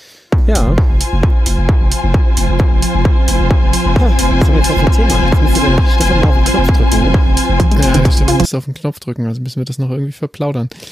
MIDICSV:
0, 0, Header, 1, 6, 480
1, 0, Start_track
1, 0, Key_signature, -4, "minor"
1, 0, Tempo, 454545
1, 343, Time_signature, 4, 2, 24, 8
1, 8928, End_track
2, 0, Start_track
2, 0, Title_t, "String section"
2, 0, Program_c, 0, 48
2, 343, Note_on_c, 0, 65, 76
2, 627, Note_on_c, 0, 72, 81
2, 905, Note_on_c, 0, 80, 85
2, 8928, Note_off_c, 0, 65, 0
2, 8928, Note_off_c, 0, 72, 0
2, 8928, Note_off_c, 0, 80, 0
2, 8928, End_track
3, 0, Start_track
3, 0, Title_t, "Ambient pad"
3, 0, Program_c, 1, 92
3, 343, Note_on_c, 1, 53, 77
3, 343, Note_on_c, 1, 60, 75
3, 8928, Note_off_c, 1, 53, 0
3, 8928, Note_off_c, 1, 60, 0
3, 8928, End_track
4, 0, Start_track
4, 0, Title_t, "Synth arpeggio sound"
4, 0, Program_c, 2, 84
4, 8023, Note_on_c, 2, 53, 85
4, 8100, Note_off_c, 2, 53, 0
4, 8147, Note_on_c, 2, 56, 74
4, 8219, Note_off_c, 2, 56, 0
4, 8387, Note_on_c, 2, 51, 72
4, 8435, Note_off_c, 2, 51, 0
4, 8743, Note_on_c, 2, 65, 96
4, 8795, Note_off_c, 2, 65, 0
4, 8868, Note_on_c, 2, 53, 102
4, 8896, Note_off_c, 2, 53, 0
4, 8928, End_track
5, 0, Start_track
5, 0, Title_t, "808-style bass"
5, 0, Program_c, 3, 38
5, 582, Note_on_c, 3, 29, 94
5, 700, Note_off_c, 3, 29, 0
5, 706, Note_on_c, 3, 29, 78
5, 820, Note_off_c, 3, 29, 0
5, 945, Note_on_c, 3, 29, 73
5, 1060, Note_off_c, 3, 29, 0
5, 1186, Note_on_c, 3, 29, 81
5, 1300, Note_off_c, 3, 29, 0
5, 1542, Note_on_c, 3, 29, 98
5, 1659, Note_off_c, 3, 29, 0
5, 1665, Note_on_c, 3, 29, 80
5, 1780, Note_off_c, 3, 29, 0
5, 1906, Note_on_c, 3, 29, 76
5, 2020, Note_off_c, 3, 29, 0
5, 2146, Note_on_c, 3, 29, 82
5, 2260, Note_off_c, 3, 29, 0
5, 2502, Note_on_c, 3, 29, 96
5, 2619, Note_off_c, 3, 29, 0
5, 2626, Note_on_c, 3, 29, 78
5, 2740, Note_off_c, 3, 29, 0
5, 2866, Note_on_c, 3, 29, 76
5, 2980, Note_off_c, 3, 29, 0
5, 3106, Note_on_c, 3, 29, 81
5, 3220, Note_off_c, 3, 29, 0
5, 3462, Note_on_c, 3, 29, 98
5, 3579, Note_off_c, 3, 29, 0
5, 3585, Note_on_c, 3, 29, 81
5, 3700, Note_off_c, 3, 29, 0
5, 3825, Note_on_c, 3, 29, 76
5, 3940, Note_off_c, 3, 29, 0
5, 4066, Note_on_c, 3, 29, 82
5, 4180, Note_off_c, 3, 29, 0
5, 4421, Note_on_c, 3, 29, 97
5, 4540, Note_off_c, 3, 29, 0
5, 4546, Note_on_c, 3, 29, 78
5, 4660, Note_off_c, 3, 29, 0
5, 4786, Note_on_c, 3, 29, 75
5, 4900, Note_off_c, 3, 29, 0
5, 5025, Note_on_c, 3, 29, 82
5, 5140, Note_off_c, 3, 29, 0
5, 5381, Note_on_c, 3, 29, 102
5, 5499, Note_off_c, 3, 29, 0
5, 5505, Note_on_c, 3, 29, 80
5, 5620, Note_off_c, 3, 29, 0
5, 5744, Note_on_c, 3, 29, 78
5, 5860, Note_off_c, 3, 29, 0
5, 5985, Note_on_c, 3, 29, 84
5, 6100, Note_off_c, 3, 29, 0
5, 6341, Note_on_c, 3, 29, 98
5, 6459, Note_off_c, 3, 29, 0
5, 6465, Note_on_c, 3, 29, 80
5, 6580, Note_off_c, 3, 29, 0
5, 6706, Note_on_c, 3, 29, 75
5, 6820, Note_off_c, 3, 29, 0
5, 6945, Note_on_c, 3, 29, 82
5, 7060, Note_off_c, 3, 29, 0
5, 7302, Note_on_c, 3, 29, 101
5, 7420, Note_off_c, 3, 29, 0
5, 7426, Note_on_c, 3, 29, 79
5, 7540, Note_off_c, 3, 29, 0
5, 7665, Note_on_c, 3, 29, 78
5, 7780, Note_off_c, 3, 29, 0
5, 7906, Note_on_c, 3, 29, 81
5, 8020, Note_off_c, 3, 29, 0
5, 8263, Note_on_c, 3, 29, 95
5, 8380, Note_off_c, 3, 29, 0
5, 8387, Note_on_c, 3, 29, 81
5, 8501, Note_off_c, 3, 29, 0
5, 8627, Note_on_c, 3, 29, 76
5, 8741, Note_off_c, 3, 29, 0
5, 8867, Note_on_c, 3, 29, 80
5, 8928, Note_off_c, 3, 29, 0
5, 8928, End_track
6, 0, Start_track
6, 0, Title_t, "Drums"
6, 342, Note_on_c, 9, 36, 112
6, 448, Note_off_c, 9, 36, 0
6, 583, Note_on_c, 9, 46, 101
6, 689, Note_off_c, 9, 46, 0
6, 822, Note_on_c, 9, 36, 114
6, 928, Note_off_c, 9, 36, 0
6, 1062, Note_on_c, 9, 46, 100
6, 1168, Note_off_c, 9, 46, 0
6, 1302, Note_on_c, 9, 36, 115
6, 1408, Note_off_c, 9, 36, 0
6, 1543, Note_on_c, 9, 46, 100
6, 1648, Note_off_c, 9, 46, 0
6, 1782, Note_on_c, 9, 36, 115
6, 1888, Note_off_c, 9, 36, 0
6, 2023, Note_on_c, 9, 46, 102
6, 2128, Note_off_c, 9, 46, 0
6, 2262, Note_on_c, 9, 36, 115
6, 2368, Note_off_c, 9, 36, 0
6, 2503, Note_on_c, 9, 46, 107
6, 2608, Note_off_c, 9, 46, 0
6, 2742, Note_on_c, 9, 36, 117
6, 2848, Note_off_c, 9, 36, 0
6, 2982, Note_on_c, 9, 46, 103
6, 3088, Note_off_c, 9, 46, 0
6, 3222, Note_on_c, 9, 36, 121
6, 3328, Note_off_c, 9, 36, 0
6, 3463, Note_on_c, 9, 46, 106
6, 3568, Note_off_c, 9, 46, 0
6, 3702, Note_on_c, 9, 36, 120
6, 3808, Note_off_c, 9, 36, 0
6, 3943, Note_on_c, 9, 46, 105
6, 4048, Note_off_c, 9, 46, 0
6, 4182, Note_on_c, 9, 36, 116
6, 4288, Note_off_c, 9, 36, 0
6, 4422, Note_on_c, 9, 46, 112
6, 4528, Note_off_c, 9, 46, 0
6, 4662, Note_on_c, 9, 36, 121
6, 4768, Note_off_c, 9, 36, 0
6, 4902, Note_on_c, 9, 46, 108
6, 5008, Note_off_c, 9, 46, 0
6, 5142, Note_on_c, 9, 36, 120
6, 5247, Note_off_c, 9, 36, 0
6, 5382, Note_on_c, 9, 46, 106
6, 5488, Note_off_c, 9, 46, 0
6, 5622, Note_on_c, 9, 36, 120
6, 5727, Note_off_c, 9, 36, 0
6, 5862, Note_on_c, 9, 46, 108
6, 5968, Note_off_c, 9, 46, 0
6, 6102, Note_on_c, 9, 36, 114
6, 6207, Note_off_c, 9, 36, 0
6, 6342, Note_on_c, 9, 46, 110
6, 6448, Note_off_c, 9, 46, 0
6, 6582, Note_on_c, 9, 36, 117
6, 6687, Note_off_c, 9, 36, 0
6, 6823, Note_on_c, 9, 46, 107
6, 6928, Note_off_c, 9, 46, 0
6, 7062, Note_on_c, 9, 36, 117
6, 7168, Note_off_c, 9, 36, 0
6, 7303, Note_on_c, 9, 46, 105
6, 7409, Note_off_c, 9, 46, 0
6, 7543, Note_on_c, 9, 36, 118
6, 7648, Note_off_c, 9, 36, 0
6, 7783, Note_on_c, 9, 46, 107
6, 7889, Note_off_c, 9, 46, 0
6, 8023, Note_on_c, 9, 36, 115
6, 8023, Note_on_c, 9, 42, 59
6, 8128, Note_off_c, 9, 36, 0
6, 8129, Note_off_c, 9, 42, 0
6, 8147, Note_on_c, 9, 42, 60
6, 8252, Note_off_c, 9, 42, 0
6, 8263, Note_on_c, 9, 46, 102
6, 8369, Note_off_c, 9, 46, 0
6, 8387, Note_on_c, 9, 42, 60
6, 8493, Note_off_c, 9, 42, 0
6, 8503, Note_on_c, 9, 36, 113
6, 8503, Note_on_c, 9, 42, 61
6, 8608, Note_off_c, 9, 36, 0
6, 8609, Note_off_c, 9, 42, 0
6, 8628, Note_on_c, 9, 42, 63
6, 8733, Note_off_c, 9, 42, 0
6, 8743, Note_on_c, 9, 46, 101
6, 8849, Note_off_c, 9, 46, 0
6, 8868, Note_on_c, 9, 42, 61
6, 8928, Note_off_c, 9, 42, 0
6, 8928, End_track
0, 0, End_of_file